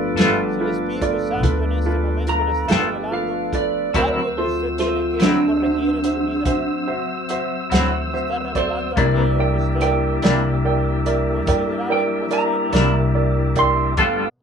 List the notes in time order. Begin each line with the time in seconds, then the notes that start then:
Already playing: G1 F3 A3 B3 D4
0.16 G1 G3 B3 F4 A4 B4, snare, closed hi-hat
0.60 F4 A4 B4
1.01 F4 A4 D5, kick, closed hi-hat
1.43 D2 F4 A4 B4, kick, closed hi-hat
1.86 F4 A4 B4
2.27 A3 F4 B4 A#5, closed hi-hat
2.68 G1 G3 B3 F4 A4 B4 G5, snare, closed hi-hat
3.11 F4 A4 B4 F5
3.53 F4 A4 B4 D5, kick, closed hi-hat
3.93 D2 D3 F#3 C4 E4 F#4 A#4 C5 E5, kick, closed hi-hat
4.37 F4 A4 C5 E5
4.78 F4 A4 C5 E5, snare, closed hi-hat
5.19 D2 D3 F#3 C4 D4 E4 F#4 C5 E5, snare, closed hi-hat
5.62 F#4 C5 E5
6.04 F#4 C5 E5, closed hi-hat
6.45 A1 F#4 C5 E5, kick, closed hi-hat
6.87 F#4 C5 E5
7.29 F#4 C5 E5, closed hi-hat
7.70 D2 D3 F#3 C4 E4 F#4 C5 F#5, closed hi-hat
7.74 snare
8.13 F#4 C5 E5
8.55 F#4 C5 D5, kick, closed hi-hat
8.96 C2 C3 G3 A#3 D4 E4 A#4 D5 E5, kick, closed hi-hat
9.39 A#4 D5 E5 G5
9.81 A#4 D5 G5, closed hi-hat
10.22 C2 C3 A#3 D4 E4 A#4 D5 G5, snare, closed hi-hat
10.65 A#4 D5 G5
11.06 A#4 D5 E5, closed hi-hat
11.47 G2 A#4 D5 G5, kick, closed hi-hat
11.90 A#4 D5 G5
12.31 A#4 D5 E5 A#5, closed hi-hat
12.72 C2 C3 A#3 D4 E4 A#4 D5 E5, snare, closed hi-hat
13.15 A#4 D5 E5
13.56 A#4 D5 G5 C6, kick, closed hi-hat
13.97 G1 G3 A3 B3 D4 F4 A4 B4 F5, kick, closed hi-hat
14.02 G5